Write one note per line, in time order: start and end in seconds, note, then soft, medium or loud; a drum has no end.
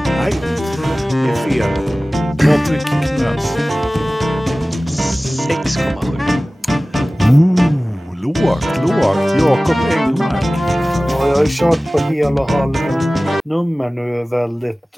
0.05 0.42 C2 medium
0.05 0.26 E3 medium
0.05 0.23 G3 medium
0.05 0.23 C4 loud
0.05 0.23 D4 medium
0.05 0.23 E4 medium
0.05 0.23 A#4 medium
0.05 kick medium
0.05 closed hi-hat medium
0.05 low conga medium
0.05 shekere medium
0.20 snare soft
0.31 muted clean electric guitar stroke soft
0.31 kick medium
0.31 snare medium
0.31 closed hi-hat medium
0.31 high conga loud
0.31 shekere loud
0.42 0.80 E2 medium
0.42 0.60 A#3 medium
0.42 closed hi-hat medium
0.42 shekere soft
0.47 muted clean electric guitar stroke soft
0.47 snare soft
0.57 0.70 E3 medium
0.57 0.75 G3 loud
0.57 muted clean electric guitar stroke soft
0.57 closed hi-hat medium
0.57 shekere medium
0.72 0.93 D3 medium
0.72 muted clean electric guitar stroke soft
0.72 shekere medium
0.77 0.95 D#3 medium
0.83 1.08 C2 medium
0.83 0.98 G3 medium
0.83 0.97 D4 medium
0.83 0.96 E4 medium
0.83 0.96 A#4 medium
0.83 open hi-hat medium
0.83 high conga medium
0.83 low conga medium
0.83 shekere soft
0.94 1.14 G3 medium
0.94 muted clean electric guitar stroke soft
0.98 kick medium
0.98 closed hi-hat medium
0.98 shekere medium
1.09 1.33 C3 medium
1.09 1.21 C3 medium
1.09 1.27 C3 loud
1.09 closed hi-hat medium
1.09 shekere medium
1.24 1.47 A#2 loud
1.24 1.45 D3 medium
1.24 1.34 D4 soft
1.24 1.35 E4 soft
1.24 1.35 A#4 medium
1.35 1.50 G3 medium
1.35 1.49 D4 medium
1.35 1.49 E4 medium
1.35 1.48 A#4 medium
1.35 snare soft
1.35 closed hi-hat medium
1.35 shekere medium
1.45 1.62 G2 medium
1.49 1.73 C2 medium
1.49 1.71 E3 medium
1.49 muted clean electric guitar stroke soft
1.49 snare medium
1.49 closed hi-hat medium
1.49 shekere soft
1.60 2.12 G2 medium
1.60 1.78 G3 medium
1.60 1.78 D4 medium
1.60 1.78 E4 medium
1.60 1.79 A#4 medium
1.60 closed hi-hat medium
1.60 high conga medium
1.60 shekere medium
1.76 kick medium
1.86 2.11 C2 medium
1.86 muted clean electric guitar stroke soft
1.86 closed hi-hat medium
1.86 high conga medium
1.86 low conga medium
1.86 shekere soft
2.02 muted clean electric guitar stroke soft
2.12 2.50 D2 loud
2.12 2.34 E3 medium
2.12 2.30 C4 medium
2.12 2.30 F4 medium
2.12 2.31 A4 medium
2.12 kick medium
2.12 closed hi-hat medium
2.12 shekere medium
2.39 2.59 D3 medium
2.39 muted clean electric guitar stroke soft
2.39 kick medium
2.39 snare medium
2.39 closed hi-hat soft
2.39 high conga loud
2.39 shekere medium
2.50 2.69 D4 loud
2.50 muted clean electric guitar stroke soft
2.55 2.78 D2 medium
2.55 shekere soft
2.64 2.77 E3 medium
2.64 2.84 C4 loud
2.64 muted clean electric guitar stroke soft
2.64 closed hi-hat medium
2.64 shekere medium
2.79 2.99 D3 medium
2.79 muted clean electric guitar stroke soft
2.79 shekere medium
2.84 3.00 D4 medium
2.91 3.05 D3 loud
2.91 3.06 C4 medium
2.91 3.06 F4 medium
2.91 muted clean electric guitar stroke medium
2.91 open hi-hat medium
2.91 high conga medium
2.91 low conga medium
2.91 shekere soft
3.02 3.20 C4 medium
3.02 kick medium
3.06 muted clean electric guitar stroke soft
3.06 shekere medium
3.16 3.54 A1 loud
3.16 3.28 C3 medium
3.16 3.35 A#3 loud
3.16 closed hi-hat medium
3.16 high conga medium
3.16 shekere medium
3.31 3.52 D3 medium
3.31 3.42 F4 soft
3.31 muted clean electric guitar stroke medium
3.37 3.56 G3 medium
3.43 3.58 C4 medium
3.43 3.57 F4 medium
3.43 3.56 A4 medium
3.43 snare soft
3.43 closed hi-hat soft
3.43 shekere loud
3.55 3.81 D3 medium
3.55 3.77 A3 medium
3.55 3.70 A#3 loud
3.55 muted clean electric guitar stroke soft
3.55 snare medium
3.55 closed hi-hat medium
3.59 shekere soft
3.68 4.71 A3 loud
3.68 3.86 C4 medium
3.68 3.86 F4 medium
3.68 3.86 A4 medium
3.68 closed hi-hat medium
3.68 high conga medium
3.68 shekere medium
3.83 kick medium
3.94 4.08 A1 medium
3.94 4.15 D3 medium
3.94 muted clean electric guitar stroke soft
3.94 closed hi-hat soft
3.94 high conga medium
3.94 low conga medium
3.94 shekere soft
4.08 muted clean electric guitar stroke soft
4.08 closed hi-hat soft
4.20 4.57 C2 loud
4.20 4.41 E3 medium
4.20 4.38 G3 medium
4.20 4.38 D4 medium
4.20 4.38 E4 medium
4.20 4.38 A#4 medium
4.20 kick medium
4.20 closed hi-hat medium
4.20 shekere medium
4.46 4.67 C3 medium
4.46 muted clean electric guitar stroke soft
4.46 kick medium
4.46 snare medium
4.46 closed hi-hat medium
4.46 high conga loud
4.46 shekere loud
4.61 4.95 E2 medium
4.61 muted clean electric guitar stroke soft
4.61 snare soft
4.61 closed hi-hat medium
4.61 shekere soft
4.72 4.84 E3 medium
4.72 muted clean electric guitar stroke soft
4.72 snare soft
4.72 closed hi-hat medium
4.72 low conga medium
4.72 shekere medium
4.86 5.07 D3 medium
4.86 muted clean electric guitar stroke medium
4.86 high conga medium
4.86 shekere medium
4.97 5.22 C2 medium
4.97 5.13 G3 medium
4.97 5.12 D4 medium
4.97 5.12 E4 medium
4.97 5.11 A#4 loud
4.97 open hi-hat medium
4.97 high conga medium
4.97 low conga medium
4.97 shekere soft
5.12 muted clean electric guitar stroke soft
5.12 kick medium
5.12 closed hi-hat medium
5.12 shekere medium
5.23 5.36 C3 medium
5.23 5.48 C3 medium
5.23 snare soft
5.23 closed hi-hat medium
5.23 high conga medium
5.23 shekere medium
5.38 5.59 D3 medium
5.38 5.49 D4 medium
5.38 5.49 E4 medium
5.38 5.50 A#4 medium
5.50 5.65 G3 medium
5.50 5.64 D4 medium
5.50 5.64 E4 medium
5.50 5.63 A#4 medium
5.50 closed hi-hat medium
5.50 shekere medium
5.64 5.88 C2 medium
5.64 5.85 E3 medium
5.64 muted clean electric guitar stroke soft
5.64 snare medium
5.64 closed hi-hat medium
5.64 shekere soft
5.75 5.93 G3 medium
5.75 5.91 C4 loud
5.75 5.93 D4 medium
5.75 5.93 E4 medium
5.75 closed hi-hat medium
5.75 high conga medium
5.75 shekere medium
5.90 kick medium
6.02 6.26 C2 medium
6.02 6.23 D3 medium
6.02 muted clean electric guitar stroke soft
6.02 closed hi-hat soft
6.02 high conga medium
6.02 low conga medium
6.02 shekere soft
6.16 6.28 D4 loud
6.16 muted clean electric guitar stroke soft
6.27 6.39 D2 loud
6.27 6.37 C3 loud
6.27 6.37 D3 medium
6.27 6.37 F3 loud
6.27 6.37 D4 loud
6.27 6.35 D4 loud
6.27 6.37 F4 loud
6.27 6.37 A4 loud
6.27 kick medium
6.27 snare medium
6.27 low conga medium
6.27 shekere loud
6.68 6.77 D2 medium
6.68 6.76 C3 medium
6.68 6.76 D3 loud
6.68 6.76 F3 medium
6.68 6.76 D4 loud
6.68 6.77 D4 loud
6.68 6.76 F4 medium
6.68 6.76 A4 medium
6.68 kick medium
6.68 snare medium
6.68 low conga medium
6.68 shekere loud
6.94 7.03 D2 medium
6.94 7.02 C3 loud
6.94 7.02 D3 medium
6.94 7.02 F3 loud
6.94 7.02 D4 loud
6.94 7.01 D4 medium
6.94 7.02 F4 loud
6.94 7.02 A4 loud
6.94 kick medium
6.94 snare medium
6.94 low conga loud
6.94 shekere medium
7.20 7.29 D2 medium
7.20 7.28 C3 medium
7.20 7.28 D3 medium
7.20 7.28 F3 medium
7.20 7.28 D4 medium
7.20 7.28 D4 loud
7.20 7.28 F4 medium
7.20 7.28 A4 medium
7.20 kick medium
7.20 snare medium
7.20 low conga medium
7.20 shekere loud
7.57 7.69 D2 medium
7.57 7.67 C3 medium
7.57 7.67 D3 medium
7.57 7.67 F3 medium
7.57 7.67 D4 loud
7.57 7.66 D4 loud
7.57 7.67 F4 loud
7.57 7.67 A4 medium
7.57 kick medium
7.57 snare medium
7.57 low conga loud
7.57 shekere loud
8.35 8.59 C2 loud
8.35 8.56 E3 loud
8.35 8.50 G3 medium
8.35 8.49 D4 medium
8.35 8.49 E4 medium
8.35 muted clean electric guitar stroke medium
8.35 kick medium
8.35 crash medium
8.35 shekere medium
8.50 muted clean electric guitar stroke soft
8.61 8.87 E2 medium
8.61 8.82 D3 medium
8.61 8.86 E3 medium
8.61 8.87 E3 medium
8.61 8.76 G3 medium
8.61 8.76 D4 medium
8.61 8.75 E4 medium
8.61 8.86 E4 medium
8.61 8.75 A#4 loud
8.61 kick medium
8.61 snare soft
8.61 closed hi-hat medium
8.61 shekere loud
8.75 9.00 C3 medium
8.75 muted clean electric guitar stroke soft
8.75 closed hi-hat soft
8.75 shekere soft
8.87 9.01 E2 medium
8.87 8.99 E3 medium
8.87 9.00 E3 medium
8.87 9.00 E4 loud
8.87 closed hi-hat medium
8.87 shekere medium
9.01 9.36 G2 medium
9.01 9.22 D3 medium
9.01 muted clean electric guitar stroke soft
9.01 snare medium
9.01 shekere medium
9.13 9.62 G2 medium
9.13 9.27 G3 medium
9.13 9.62 G3 loud
9.13 9.63 G3 loud
9.13 9.28 D4 medium
9.13 9.63 G4 loud
9.13 9.26 A#4 medium
9.13 open hi-hat medium
9.13 shekere soft
9.27 muted clean electric guitar stroke soft
9.27 closed hi-hat soft
9.27 shekere medium
9.39 9.52 C3 loud
9.39 9.50 C3 medium
9.39 muted clean electric guitar stroke soft
9.39 kick medium
9.39 snare soft
9.39 closed hi-hat medium
9.39 shekere medium
9.54 9.74 D3 medium
9.54 9.63 G3 medium
9.54 9.63 D4 medium
9.54 9.63 E4 medium
9.54 9.64 A#4 medium
9.54 closed hi-hat soft
9.64 9.89 E2 loud
9.64 9.90 A#2 loud
9.64 9.90 A#3 medium
9.64 muted clean electric guitar stroke soft
9.64 snare medium
9.64 closed hi-hat medium
9.64 shekere loud
9.69 9.91 A#3 loud
9.69 9.91 A#4 loud
9.78 9.99 E3 medium
9.78 9.89 D4 soft
9.78 9.89 E4 soft
9.78 9.90 A#4 medium
9.78 snare soft
9.78 closed hi-hat soft
9.78 shekere soft
9.89 10.04 A2 loud
9.89 10.05 D4 medium
9.89 10.04 E4 medium
9.89 10.04 A#4 medium
9.89 muted clean electric guitar stroke medium
9.89 closed hi-hat medium
9.89 shekere medium
9.95 10.05 A3 medium
9.95 10.06 A3 medium
9.95 10.05 A4 loud
10.05 10.29 C3 loud
10.05 closed hi-hat soft
10.16 10.25 G2 medium
10.16 10.37 D3 medium
10.16 10.25 G3 medium
10.16 10.26 G3 medium
10.16 10.25 G4 loud
10.16 muted clean electric guitar stroke soft
10.16 closed hi-hat medium
10.16 shekere soft
10.30 10.41 C2 medium
10.30 10.38 G2 medium
10.30 10.38 G3 medium
10.30 10.39 G3 medium
10.30 10.39 G4 loud
10.30 kick medium
10.41 10.65 D2 loud
10.41 10.63 E3 loud
10.41 10.57 C4 medium
10.41 10.56 F4 medium
10.41 10.56 A4 medium
10.41 kick medium
10.41 snare soft
10.41 closed hi-hat medium
10.41 shekere medium
10.45 11.18 F2 medium
10.45 11.17 F3 medium
10.45 11.18 F3 medium
10.45 11.18 F4 loud
10.56 snare soft
10.56 closed hi-hat soft
10.67 10.91 C2 medium
10.67 10.88 D3 medium
10.67 10.83 C4 medium
10.67 10.82 F4 medium
10.67 10.81 A4 loud
10.67 kick medium
10.67 snare soft
10.67 closed hi-hat medium
10.67 shekere loud
10.82 muted clean electric guitar stroke soft
10.82 snare soft
10.82 closed hi-hat soft
10.82 shekere soft
10.93 11.31 C2 loud
10.93 11.05 E3 medium
10.93 closed hi-hat medium
10.93 shekere medium
11.08 11.28 D3 medium
11.08 muted clean electric guitar stroke medium
11.08 snare medium
11.08 shekere medium
11.19 11.34 C4 medium
11.19 11.34 F4 medium
11.19 11.33 A4 medium
11.19 open hi-hat medium
11.19 shekere soft
11.34 11.45 G2 medium
11.34 muted clean electric guitar stroke soft
11.34 snare soft
11.34 closed hi-hat soft
11.34 shekere medium
11.45 11.56 C3 medium
11.45 muted clean electric guitar stroke soft
11.45 muted fingered electric bass stroke soft
11.45 kick medium
11.45 closed hi-hat medium
11.45 shekere medium
11.59 11.84 D2 medium
11.59 11.70 C4 medium
11.59 11.70 A4 medium
11.59 muted clean electric guitar stroke medium
11.71 muted clean electric guitar stroke soft
11.71 snare medium
11.71 closed hi-hat medium
11.71 shekere medium
11.85 11.96 F4 soft
11.85 muted clean electric guitar stroke medium
11.85 snare soft
11.85 closed hi-hat soft
11.85 shekere soft
11.96 12.11 D3 loud
11.96 12.11 C4 medium
11.96 12.10 F4 medium
11.96 12.09 A4 medium
11.96 snare soft
11.96 closed hi-hat medium
11.96 shekere medium
12.10 muted clean electric guitar stroke medium
12.22 12.37 D2 loud
12.22 12.43 D3 medium
12.22 muted clean electric guitar stroke soft
12.22 closed hi-hat medium
12.22 shekere soft
12.37 kick medium
12.48 12.72 C2 loud
12.48 12.69 E3 medium
12.48 12.63 G3 medium
12.48 12.61 D4 medium
12.48 12.61 E4 medium
12.48 12.61 A#4 medium
12.48 kick loud
12.48 closed hi-hat medium
12.48 shekere medium
12.62 muted clean electric guitar stroke soft
12.74 13.24 E2 medium
12.74 12.95 D3 medium
12.74 13.24 E3 medium
12.74 12.89 G3 medium
12.74 12.88 D4 medium
12.74 13.24 E4 medium
12.74 12.87 A#4 medium
12.74 kick medium
12.74 closed hi-hat medium
12.74 shekere loud
12.78 13.25 E3 medium
12.89 13.13 C3 medium
12.89 muted clean electric guitar stroke soft
12.89 closed hi-hat soft
12.89 shekere soft
13.00 13.12 E3 medium
13.00 closed hi-hat medium
13.00 shekere medium
13.14 13.40 G2 medium
13.14 13.35 D3 medium
13.14 muted clean electric guitar stroke soft
13.14 snare medium
13.14 shekere medium
13.26 13.40 G2 medium
13.26 13.40 G3 medium
13.26 13.40 G3 loud
13.26 13.40 D4 medium
13.26 13.40 E4 medium
13.26 13.40 G4 loud
13.26 13.39 A#4 medium
13.26 open hi-hat medium
13.26 shekere soft
13.32 13.40 G3 medium